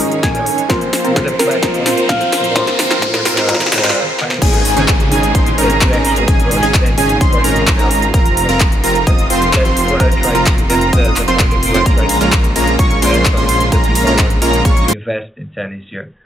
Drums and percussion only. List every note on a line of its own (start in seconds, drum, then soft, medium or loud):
0.12 closed hi-hat soft
0.23 kick loud
0.23 snare medium
0.23 closed hi-hat medium
0.35 closed hi-hat soft
0.46 open hi-hat medium
0.58 closed hi-hat soft
0.70 kick loud
0.70 snare medium
0.70 closed hi-hat medium
0.81 closed hi-hat soft
0.93 snare medium
0.93 open hi-hat loud
1.05 closed hi-hat soft
1.16 kick loud
1.16 snare medium
1.16 closed hi-hat medium
1.28 closed hi-hat soft
1.39 snare medium
1.39 open hi-hat loud
1.51 closed hi-hat soft
1.63 kick loud
1.63 snare medium
1.63 closed hi-hat medium
1.74 closed hi-hat soft
1.86 snare medium
1.86 open hi-hat loud
1.97 closed hi-hat soft
2.09 kick loud
2.09 snare medium
2.09 closed hi-hat medium
2.21 closed hi-hat soft
2.32 snare medium
2.32 open hi-hat medium
2.44 closed hi-hat soft
2.56 kick loud
2.56 snare medium
2.56 closed hi-hat medium
2.67 snare medium
2.67 closed hi-hat soft
2.79 snare loud
2.79 open hi-hat loud
2.91 snare medium
2.91 closed hi-hat soft
3.02 kick loud
3.02 snare loud
3.02 closed hi-hat medium
3.14 snare medium
3.14 closed hi-hat soft
3.25 snare loud
3.25 open hi-hat medium
3.37 snare medium
3.37 closed hi-hat soft
3.49 kick loud
3.49 snare loud
3.49 closed hi-hat medium
3.54 snare medium
3.60 snare medium
3.60 closed hi-hat soft
3.66 snare medium
3.72 snare loud
3.72 open hi-hat loud
3.78 snare medium
3.84 snare medium
3.84 closed hi-hat soft
3.89 snare medium
4.19 snare medium
4.30 snare medium
4.42 kick loud
4.42 closed hi-hat medium
4.42 crash loud
4.53 closed hi-hat soft
4.65 open hi-hat loud
4.77 closed hi-hat soft
4.88 kick loud
4.88 clap loud
4.88 closed hi-hat medium
5.00 closed hi-hat soft
5.12 open hi-hat medium
5.23 closed hi-hat soft
5.35 kick loud
5.35 closed hi-hat medium
5.46 closed hi-hat soft
5.58 open hi-hat loud
5.70 closed hi-hat soft
5.81 kick loud
5.81 clap loud
5.81 closed hi-hat medium
5.93 closed hi-hat soft
6.05 open hi-hat loud
6.16 closed hi-hat soft
6.28 kick loud
6.28 closed hi-hat medium
6.40 closed hi-hat soft
6.51 open hi-hat loud
6.63 closed hi-hat soft
6.74 kick loud
6.74 clap loud
6.74 closed hi-hat medium
6.86 closed hi-hat soft
6.98 open hi-hat loud
7.09 closed hi-hat soft
7.21 kick loud
7.21 closed hi-hat medium
7.33 closed hi-hat soft
7.44 open hi-hat loud
7.56 closed hi-hat soft
7.67 kick loud
7.67 clap loud
7.67 closed hi-hat medium
7.79 closed hi-hat soft
7.91 open hi-hat medium
8.02 closed hi-hat soft
8.14 kick loud
8.14 closed hi-hat medium
8.26 closed hi-hat soft
8.37 open hi-hat loud
8.49 closed hi-hat soft
8.60 kick loud
8.60 clap loud
8.60 closed hi-hat medium
8.72 closed hi-hat soft
8.84 open hi-hat loud
8.95 closed hi-hat soft
9.07 kick loud
9.07 closed hi-hat medium
9.19 closed hi-hat soft
9.30 open hi-hat loud
9.42 closed hi-hat soft
9.53 kick loud
9.53 clap loud
9.53 closed hi-hat medium
9.65 closed hi-hat soft
9.77 open hi-hat loud
9.88 closed hi-hat soft
10.00 kick loud
10.00 closed hi-hat medium
10.12 closed hi-hat soft
10.23 open hi-hat loud
10.35 closed hi-hat soft
10.46 kick loud
10.46 clap loud
10.46 closed hi-hat medium
10.58 closed hi-hat soft
10.70 open hi-hat loud
10.81 closed hi-hat soft
10.93 kick loud
10.93 closed hi-hat medium
11.05 closed hi-hat soft
11.16 clap medium
11.16 open hi-hat loud
11.28 closed hi-hat soft
11.39 kick loud
11.39 clap loud
11.39 closed hi-hat medium
11.51 closed hi-hat soft
11.63 open hi-hat loud
11.74 closed hi-hat soft
11.86 kick loud
11.86 closed hi-hat medium
11.98 closed hi-hat soft
12.09 open hi-hat loud
12.09 ride medium
12.21 closed hi-hat soft
12.32 kick loud
12.32 clap loud
12.32 closed hi-hat medium
12.44 closed hi-hat soft
12.56 open hi-hat medium
12.56 ride medium
12.67 closed hi-hat soft
12.79 kick loud
12.79 closed hi-hat medium
12.91 closed hi-hat soft
13.02 open hi-hat loud
13.02 ride medium
13.14 closed hi-hat soft
13.25 kick loud
13.25 clap loud
13.25 closed hi-hat medium
13.37 closed hi-hat soft
13.49 open hi-hat medium
13.49 ride medium
13.60 closed hi-hat soft
13.72 kick loud
13.72 closed hi-hat medium
13.84 closed hi-hat soft
13.95 open hi-hat loud
13.95 ride medium
14.07 closed hi-hat soft
14.19 kick loud
14.19 clap loud
14.19 closed hi-hat medium
14.30 closed hi-hat soft
14.42 open hi-hat medium
14.42 ride medium
14.53 closed hi-hat soft
14.65 kick loud
14.65 closed hi-hat medium
14.77 closed hi-hat soft
14.88 open hi-hat loud
14.88 ride medium